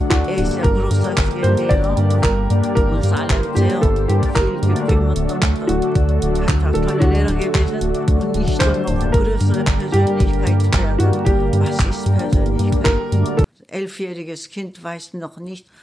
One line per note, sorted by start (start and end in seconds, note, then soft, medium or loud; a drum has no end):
0.00 0.32 D3 medium
0.00 4.85 D3 medium
0.00 0.60 F#3 medium
0.00 0.32 A3 medium
0.00 0.60 A3 medium
0.00 0.32 D4 medium
0.00 0.32 F#4 medium
0.00 0.60 A4 medium
0.00 0.32 D5 loud
0.00 0.61 F#5 medium
0.10 0.23 D2 medium
0.10 0.60 F#4 medium
0.10 kick loud
0.10 clap loud
0.10 closed hi-hat medium
0.24 closed hi-hat soft
0.38 0.50 D1 medium
0.38 0.71 G2 medium
0.38 0.71 A#3 medium
0.38 0.71 D4 medium
0.38 0.71 G4 medium
0.38 0.71 D5 loud
0.38 closed hi-hat medium
0.51 closed hi-hat soft
0.63 0.88 G1 loud
0.63 4.85 G3 medium
0.63 4.85 A#3 medium
0.63 4.85 G4 medium
0.63 1.13 A#4 medium
0.63 2.75 A#4 medium
0.63 kick loud
0.63 closed hi-hat medium
0.91 1.12 G2 medium
0.91 1.03 G2 medium
0.91 1.12 A#3 medium
0.91 1.12 D4 medium
0.91 1.12 G4 medium
0.91 1.12 D5 medium
0.91 closed hi-hat medium
1.04 closed hi-hat soft
1.17 1.29 G1 medium
1.17 kick loud
1.17 clap loud
1.17 closed hi-hat medium
1.31 closed hi-hat soft
1.43 1.94 G2 medium
1.43 1.56 G2 medium
1.43 1.94 A#3 medium
1.43 1.94 D4 medium
1.43 1.94 G4 medium
1.43 1.71 C5 medium
1.43 1.94 D5 medium
1.43 closed hi-hat medium
1.57 closed hi-hat soft
1.69 1.94 G1 medium
1.69 2.25 D5 loud
1.69 kick loud
1.69 closed hi-hat medium
1.84 closed hi-hat soft
1.97 2.18 G2 medium
1.97 2.21 G2 medium
1.97 2.18 A#3 medium
1.97 2.18 D4 medium
1.97 2.18 G4 medium
1.97 2.18 D5 medium
1.97 closed hi-hat medium
2.10 closed hi-hat soft
2.22 2.48 G1 loud
2.22 2.74 A#4 medium
2.22 kick loud
2.22 clap loud
2.22 closed hi-hat medium
2.50 3.00 G2 medium
2.50 2.62 G2 loud
2.50 3.00 A#3 medium
2.50 3.00 D4 medium
2.50 3.00 G4 medium
2.50 3.00 D5 loud
2.50 closed hi-hat medium
2.64 closed hi-hat soft
2.75 3.01 G1 loud
2.75 3.52 A#4 loud
2.75 4.87 C5 medium
2.75 kick loud
2.75 closed hi-hat medium
3.03 3.24 G2 medium
3.03 3.15 G2 medium
3.03 3.24 A#3 medium
3.03 3.24 D4 medium
3.03 3.24 G4 medium
3.03 closed hi-hat medium
3.17 closed hi-hat soft
3.30 3.42 G1 medium
3.30 kick loud
3.30 clap loud
3.30 closed hi-hat medium
3.43 closed hi-hat soft
3.55 4.06 G2 medium
3.55 3.68 G2 medium
3.55 4.06 A#3 medium
3.55 4.06 D4 medium
3.55 3.80 G4 medium
3.55 4.06 G4 medium
3.55 4.06 D5 medium
3.55 closed hi-hat medium
3.70 closed hi-hat soft
3.81 4.07 G1 loud
3.81 4.10 A4 medium
3.81 kick loud
3.81 closed hi-hat medium
3.96 closed hi-hat soft
4.08 4.30 G2 medium
4.08 4.21 G2 medium
4.08 4.30 A#3 medium
4.08 4.30 D4 medium
4.08 4.36 G4 medium
4.08 4.30 G4 medium
4.08 4.30 D5 medium
4.08 closed hi-hat medium
4.23 kick medium
4.23 closed hi-hat soft
4.35 4.48 G1 loud
4.35 4.90 A#4 medium
4.35 kick loud
4.35 clap loud
4.35 closed hi-hat medium
4.63 4.75 G2 medium
4.63 5.13 D3 loud
4.63 5.13 A3 medium
4.63 5.13 D4 medium
4.63 5.13 F#4 medium
4.63 5.13 D5 loud
4.63 closed hi-hat medium
4.76 closed hi-hat soft
4.88 5.13 D2 loud
4.88 9.10 D3 medium
4.88 9.10 F#3 medium
4.88 9.10 A3 medium
4.88 9.10 F#4 medium
4.88 5.38 A4 medium
4.88 9.10 A4 medium
4.88 kick loud
4.88 closed hi-hat medium
5.16 5.28 D1 medium
5.16 5.37 D3 medium
5.16 5.37 A3 medium
5.16 5.37 D4 medium
5.16 5.37 F#4 medium
5.16 5.37 D5 medium
5.16 closed hi-hat medium
5.29 closed hi-hat medium
5.42 5.54 D2 medium
5.42 kick loud
5.42 clap loud
5.42 closed hi-hat medium
5.56 closed hi-hat soft
5.67 5.81 D1 medium
5.67 6.19 D3 medium
5.67 6.19 A3 medium
5.67 6.19 D4 medium
5.67 6.78 F#4 medium
5.67 6.19 F#4 medium
5.67 6.19 D5 medium
5.67 closed hi-hat medium
5.82 closed hi-hat soft
5.95 6.19 D2 medium
5.95 kick loud
5.95 closed hi-hat medium
6.09 closed hi-hat soft
6.22 6.46 D1 medium
6.22 6.43 D3 medium
6.22 6.43 A3 medium
6.22 6.43 D4 medium
6.22 6.43 F#4 medium
6.22 6.43 D5 medium
6.22 closed hi-hat medium
6.35 closed hi-hat medium
6.49 6.72 D2 loud
6.49 kick loud
6.49 clap loud
6.49 closed hi-hat medium
6.74 6.87 D1 loud
6.74 7.25 D3 loud
6.74 7.25 A3 medium
6.74 7.25 D4 medium
6.74 7.25 F#4 medium
6.74 7.02 A4 medium
6.74 7.25 D5 loud
6.74 closed hi-hat medium
6.88 closed hi-hat medium
7.00 7.25 D2 loud
7.00 8.56 F#4 medium
7.00 kick loud
7.00 closed hi-hat medium
7.15 closed hi-hat soft
7.28 7.40 D1 medium
7.28 7.49 D3 medium
7.28 7.49 A3 medium
7.28 7.49 D4 medium
7.28 7.49 F#4 medium
7.28 7.49 D5 medium
7.28 closed hi-hat medium
7.42 closed hi-hat soft
7.55 7.67 D2 medium
7.55 kick loud
7.55 clap loud
7.55 closed hi-hat medium
7.68 closed hi-hat soft
7.81 7.93 D1 medium
7.81 8.31 D3 medium
7.81 8.31 A3 medium
7.81 8.31 D4 medium
7.81 8.31 F#4 medium
7.81 8.31 D5 medium
7.81 closed hi-hat medium
7.95 closed hi-hat soft
8.08 8.20 D2 medium
8.08 kick loud
8.08 closed hi-hat medium
8.21 closed hi-hat soft
8.34 8.46 D1 medium
8.34 8.44 D3 medium
8.34 8.44 A3 medium
8.34 8.44 D4 medium
8.34 8.44 F#4 medium
8.34 8.44 F#5 loud
8.34 closed hi-hat medium
8.47 8.81 D3 medium
8.47 8.81 A3 medium
8.47 8.81 D4 medium
8.47 8.81 F#4 medium
8.47 8.81 D5 loud
8.47 kick medium
8.47 closed hi-hat medium
8.59 8.73 D2 medium
8.59 9.09 C5 loud
8.59 kick loud
8.59 clap loud
8.59 closed hi-hat medium
8.74 closed hi-hat soft
8.87 9.11 D1 loud
8.87 9.21 G2 medium
8.87 9.21 A#3 medium
8.87 9.21 D4 medium
8.87 9.21 G4 medium
8.87 9.21 D5 loud
8.87 closed hi-hat medium
9.01 closed hi-hat medium
9.12 9.38 G1 loud
9.12 13.44 D3 medium
9.12 13.35 G3 medium
9.12 13.35 A#3 medium
9.12 13.35 G4 medium
9.12 9.62 A#4 medium
9.12 13.35 A#4 medium
9.12 kick loud
9.12 closed hi-hat medium
9.40 9.61 G2 medium
9.40 9.53 G2 medium
9.40 9.61 A#3 medium
9.40 9.61 D4 medium
9.40 9.61 G4 medium
9.40 9.61 D5 medium
9.40 closed hi-hat medium
9.54 closed hi-hat medium
9.67 9.79 G1 medium
9.67 kick loud
9.67 clap loud
9.67 closed hi-hat medium
9.80 closed hi-hat soft
9.92 10.44 G2 medium
9.92 10.06 G2 medium
9.92 10.44 A#3 medium
9.92 10.44 D4 medium
9.92 10.95 G4 loud
9.92 10.44 D5 medium
9.92 closed hi-hat medium
10.07 closed hi-hat soft
10.20 10.44 G1 loud
10.20 kick loud
10.20 closed hi-hat medium
10.33 closed hi-hat soft
10.47 10.68 G2 medium
10.47 10.71 G2 medium
10.47 10.68 A#3 medium
10.47 10.68 D4 medium
10.47 10.68 G4 medium
10.47 10.68 D5 medium
10.47 closed hi-hat medium
10.60 closed hi-hat medium
10.73 10.97 G1 loud
10.73 kick loud
10.73 clap loud
10.73 closed hi-hat medium
10.98 11.50 G2 medium
10.98 11.12 G2 loud
10.98 11.50 A#3 medium
10.98 11.50 D4 medium
10.98 11.27 F#4 medium
10.98 11.50 G4 medium
10.98 11.50 D5 loud
10.98 closed hi-hat medium
11.13 closed hi-hat medium
11.25 11.50 G1 medium
11.25 12.90 G4 medium
11.25 kick loud
11.25 closed hi-hat medium
11.53 11.74 G2 medium
11.53 11.65 G2 medium
11.53 11.74 A#3 medium
11.53 11.74 D4 medium
11.53 11.74 G4 medium
11.53 11.74 D5 medium
11.53 closed hi-hat medium
11.66 closed hi-hat soft
11.79 11.91 G1 medium
11.79 kick loud
11.79 clap loud
11.79 closed hi-hat medium
11.93 closed hi-hat soft
12.06 12.56 G2 medium
12.06 12.18 G2 medium
12.06 12.56 A#3 medium
12.06 12.56 D4 medium
12.06 12.56 G4 medium
12.06 12.56 D5 medium
12.06 closed hi-hat medium
12.19 closed hi-hat soft
12.33 12.56 G1 loud
12.33 kick loud
12.33 closed hi-hat medium
12.46 closed hi-hat soft
12.59 12.71 G2 medium
12.59 12.80 G2 medium
12.59 12.80 A#3 medium
12.59 12.80 D4 medium
12.59 12.80 G4 medium
12.59 12.80 D5 medium
12.59 closed hi-hat medium
12.72 kick medium
12.72 closed hi-hat soft
12.84 12.98 G1 loud
12.84 13.40 A#4 loud
12.84 kick loud
12.84 clap loud
12.84 closed hi-hat medium
13.12 13.24 G2 medium
13.12 13.44 D3 medium
13.12 13.44 A3 medium
13.12 13.44 D4 medium
13.12 13.44 F#4 medium
13.12 13.44 D5 loud
13.12 closed hi-hat medium
13.26 closed hi-hat soft
13.37 13.44 D2 loud
13.37 13.44 F#3 medium
13.37 13.44 A3 medium
13.37 13.44 F#4 medium
13.37 13.44 A4 medium
13.37 kick loud
13.37 closed hi-hat medium